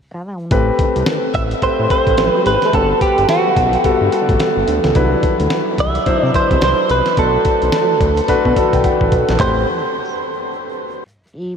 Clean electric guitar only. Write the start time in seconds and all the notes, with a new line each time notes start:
1.35 E5
1.63 C5
1.91 C5
2.28 B4
2.47 B4
2.74 A4
3.02 G4
3.30 F#4
5.80 E5
6.24 D5
6.36 C5
6.64 C5
6.91 B4
7.19 A4
9.41 C5